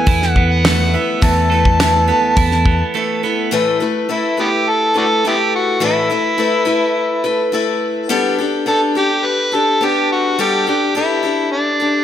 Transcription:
Already playing: E2 E3 A3 B3 E4 A4 B4 G#5
0.07 E2 E4, kick, open hi-hat
0.22 snare
0.31 F#5
0.36 B3, kick
0.52 F#5
0.64 A3 E4 A4 B4, snare, open hi-hat
0.94 B3 E4 A4 B4 E5
1.22 E2 E3 A3 E4 A4 B4 A5, kick, open hi-hat
1.50 A3 A4 B4
1.54 E4
1.65 kick
1.80 E3 A3 E4 A4 B4, snare, open hi-hat
2.08 B3 E4 A4 B4
2.37 E2 E4, kick, open hi-hat
2.51 snare
2.66 B3, kick
2.94 A3 E4 A4 B4
3.23 B3 E4 A4 B4
3.51 A2 E3 A3 E4 A4 B4
3.80 A3 E4 A4 B4
4.09 A3 E4 A4 B4
4.37 A3 B3 E4 G4 A4 B4
4.69 A4
4.94 A3 D4 E4 F#4 A4 B4
5.25 A3 B3 E4 G4 A4 B4
5.56 F#4
5.80 A2 E3 A3 E4 A4 B4
5.84 E4
6.10 A3 E4 A4 B4
6.38 A3 E4 A4 B4
6.65 A3 E4 A4 B4
7.24 A3 E4 A4 B4
7.52 A3 E4 A4 B4
8.09 G3 B3 D4 G4 A4
8.38 D4 G4 A4
8.66 B3 D4 G4 A4
8.95 D4 G4 A4
9.26 B4
9.52 D4 G4 A4
9.81 B3 D4 G4 A4
10.12 F#4
10.39 G3 B3 D4 G4 A4
10.67 D4 G4 A4
10.95 B3 D4 E4 G4 A4
11.23 D4 G4 A4
11.52 D4
11.80 D4 G4 A4

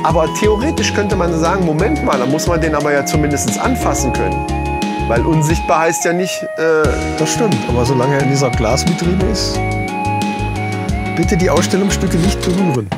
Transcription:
Already playing: F#3 G#3 E4 F#4 G#4 B4 A#5
0.10 E3 B5, kick, closed hi-hat
0.27 B3 F#4 G#4, closed hi-hat
0.43 E4 F#4 G#4 B4, muted clean electric guitar stroke, kick, closed hi-hat
0.61 E2 G#5, muted clean electric guitar stroke, closed hi-hat
0.78 F#2 G#5, muted clean electric guitar stroke, snare, closed hi-hat
0.94 muted clean electric guitar stroke, closed hi-hat
1.10 C#2 F3 G#3 C#4 D#4 F4 G#4 C#5, kick, closed hi-hat
1.28 G#3 D#4 F4, closed hi-hat
1.45 G#3 D#4 F4, closed hi-hat
1.62 muted clean electric guitar stroke, closed hi-hat
1.79 C#2 G#3 D#4 F4 F#5, closed hi-hat
1.96 G#3 D#4 F4, closed hi-hat
2.12 G#3 D#4 F4 D#5, snare, closed hi-hat
2.29 muted clean electric guitar stroke, closed hi-hat
2.46 C#2 D#5, muted clean electric guitar stroke, kick, closed hi-hat
2.63 G#3 D#4 F4, closed hi-hat
2.80 F5, muted clean electric guitar stroke, closed hi-hat
2.97 muted clean electric guitar stroke, closed hi-hat
3.14 F2 G#3 D#4 F4, kick, closed hi-hat
3.31 G#3 D#4 F4, closed hi-hat
3.48 F5, snare, closed hi-hat
3.64 D#2 G#3 D#4 F4, closed hi-hat
3.80 B1 G#3 D#4 F4 G#4 C#5, closed hi-hat
3.98 C2 G#5, muted clean electric guitar stroke, closed hi-hat
4.15 C#2 G#3 D#4 F4, closed hi-hat
4.31 muted clean electric guitar stroke, closed hi-hat
4.48 C#2 G#3 D#4 F4 G#5, closed hi-hat
4.65 G#3 D#4 F4, closed hi-hat
4.81 G#3 D#4 F4, snare, closed hi-hat
4.99 C#2, muted clean electric guitar stroke, closed hi-hat
5.16 C#3 A#5, muted clean electric guitar stroke, kick, closed hi-hat
5.32 G#3 D#4 F4, closed hi-hat
5.50 G#5, kick, snare
6.01 F5
6.18 D#5
6.84 D#2 D#3 A#3 D#4 F#4 A#4 D#5 F#5, kick, closed hi-hat, crash
7.01 muted clean electric guitar stroke, closed hi-hat
7.18 A#3 D#4 F#4 G#5, closed hi-hat
7.35 D#3 A#3 D#4 F#4, closed hi-hat
7.51 A#3 D#4 F#4, snare, closed hi-hat, tambourine
7.69 D#2, closed hi-hat
7.85 D#3 A#3 D#4 A#5, muted clean electric guitar stroke, closed hi-hat
8.02 A#3 D#4 F#4, closed hi-hat
8.19 D#3 A#3 D#4 F#5, muted clean electric guitar stroke, closed hi-hat
8.36 muted clean electric guitar stroke, closed hi-hat
8.53 A#3 D#4 F#4, kick, closed hi-hat
8.70 D#2 A#3 D#4 F#4, closed hi-hat
8.87 snare, closed hi-hat, tambourine
9.04 D#2 A#3 D#4 F#4, closed hi-hat
9.19 G#1 G#2 D#3 F#3 G#3 C#4 D#4 F#4 G#4 C#5, kick, closed hi-hat
9.37 G1, muted clean electric guitar stroke, closed hi-hat
9.54 G#1 G#3 C#4 F#4 F#5, closed hi-hat
9.71 muted clean electric guitar stroke, closed hi-hat
9.88 G#3 C#4 F#4 G#5, closed hi-hat
10.05 G#2 G#3 C#4 F#4, closed hi-hat
10.22 G#3 C#4 F#4, snare, closed hi-hat, tambourine
10.39 G#1, muted clean electric guitar stroke, closed hi-hat
10.54 G#2 D#3 G#3 F#5, muted clean electric guitar stroke, closed hi-hat
10.72 G#3 C#4 F#4, closed hi-hat
10.88 G#2 D#3 G#3 F#5, muted clean electric guitar stroke, kick, closed hi-hat
11.06 G#3 C#4 F#4, closed hi-hat
11.23 muted clean electric guitar stroke, kick, closed hi-hat
11.40 G#1, muted clean electric guitar stroke, closed hi-hat
11.55 G#2 D#3 G#3, muted clean electric guitar stroke, snare, closed hi-hat, tambourine
11.73 muted clean electric guitar stroke, closed hi-hat
11.90 C#2 G#3 C#4 F#4, closed hi-hat
12.07 A1 G#3 C#4 F#4, closed hi-hat
12.23 A#2 F3 G#3 A#3 C#4 F4 G#4 A#4 C#5 F5, kick, closed hi-hat
12.41 muted clean electric guitar stroke, closed hi-hat
12.57 G#3 C#4 F4 G#5, closed hi-hat

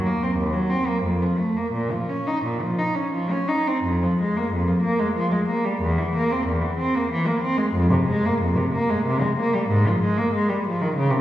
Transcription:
0.06 A#3
0.23 C4
0.37 D#2
0.52 F#3
0.70 C4
0.87 A#3
1.03 F2
1.22 F3
1.38 A3
1.57 A#3
1.73 A#2
1.92 F3
2.09 C#4
2.27 D#4
2.44 A#2
2.61 F3
2.78 D#4
2.95 C#4
3.13 F3
3.31 C#4
3.48 D#4
3.67 C4
3.84 F2
4.03 F3
4.21 G#3
4.37 A#3
4.52 F2
4.67 F3
4.82 A#3
4.99 G#3
5.16 F3
5.31 G#3
5.48 A#3
5.65 G3
5.81 E2
5.98 E3
6.15 A#3
6.31 C4
6.46 E2
6.62 E3
6.79 C4
6.95 A#3
7.11 E3
7.27 A#3
7.42 C4
7.58 G#3
7.74 F2
7.92 C3
8.09 G#3
8.25 A#3
8.41 F2
8.56 C3
8.74 A#3
8.90 G#3
9.06 C3
9.21 G#3
9.37 A#3
9.54 G3
9.69 G#2
9.87 F3
10.02 G#3
10.18 A#3
10.34 G#3
10.49 G3
10.67 F3
10.82 D#3
10.96 C#3
11.10 C3

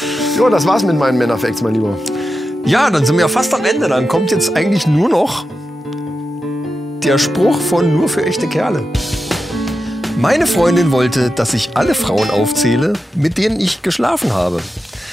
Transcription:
Already playing: D2 D3 F#3 C4 D4
0.18 D4
0.36 D2 F#3
0.70 C4
0.92 D2 C4
1.26 F#3
1.50 D2
1.85 C4
2.06 D2 F#4
2.64 A2 A3 G4
2.98 A3 A4
3.19 A2 F4
3.38 C4
3.55 A3
3.59 A4
3.77 A2 F4
3.96 C4
4.12 A3 A4
4.34 A2 F4
4.56 C4
4.75 B3
4.92 G2
5.27 D3
5.49 G2 D3
5.85 D3
6.07 G2
6.42 D3
6.64 G2 F4
7.04 D4
7.20 D2 D3 F#3 C4 F4
7.42 D4
7.60 F4
7.78 E2 A4
8.00 F4
8.12 F#2
8.21 A4
8.35 G2 D3 B3 F4 B4
8.70 F4
8.93 F2
9.27 G2
9.50 A2 A3 C#4 G4
9.85 C#4
10.07 A2 C#4
10.26 F4
10.43 C#4
10.48 A3
10.64 A2 C#4
11.00 G4
11.20 A2 G4
11.78 D2 C4
11.98 A3
12.17 C4
12.36 D2 D4
12.55 D4
12.72 F#3

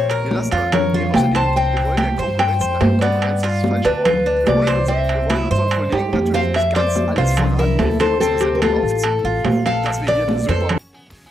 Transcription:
Already playing: A#1 C#5
0.10 A#4, high conga, high timbale
0.31 high conga, low timbale
0.51 F2 F4, high conga, high timbale
0.72 A#4 C#5, high conga, low conga, high timbale
0.93 F4, high conga, low conga
1.14 C2 G5, high conga, high timbale, low timbale
1.35 C5 A5, high conga, high timbale
1.56 C4 G5, high conga
1.77 high conga, high timbale
1.97 G4, high conga, high timbale, low timbale
2.18 G2 C5
2.39 G5, high conga, high timbale
2.60 F2 C5, high conga
2.81 G2 C5, high conga, high timbale, low timbale
3.01 B3 D5, high timbale
3.22 high conga, high timbale
3.43 F4, high conga, high timbale
3.64 high conga, low timbale
3.85 D2 D4 B4, high conga, high timbale
4.05 F4 B4, high conga, low conga, high timbale
4.26 D4, high conga
4.47 C2 D5, high conga, high timbale, low timbale
4.67 C5, high conga, high timbale
4.88 C4 E5, high conga
5.09 high conga, high timbale
5.30 E4, high conga, high timbale, low timbale
5.51 G2 C5
5.70 D5, high conga, high timbale
5.92 G2 G4, high conga, high timbale
6.13 F2, high conga, high timbale
6.34 C4 F5, high conga, low timbale
6.54 E5, high conga, high timbale
6.75 C5 D5, high conga, high timbale
6.95 high conga, low timbale
7.16 C2 F4 C5, high conga, high timbale
7.37 high conga, low conga, high timbale
7.59 E4 A#4, high conga, low conga
7.79 D2 A4, high conga, high timbale, low timbale
8.00 A4 C5, high conga, high timbale
8.20 C4 A4, high conga
8.41 G4, high conga, high timbale
8.55 A#4
8.62 F4 A4, high conga, high timbale, low timbale
8.83 A1
9.04 A4, high conga, high timbale
9.24 A1 F4, high conga
9.45 A#1, high conga, high timbale, low timbale
9.66 A4 F5, high conga, high timbale
9.86 high conga, high timbale
10.07 D5, high conga, high timbale
10.28 high conga, low timbale
10.48 F2 A4 C5, high conga, high timbale
10.69 high conga, low conga, high timbale

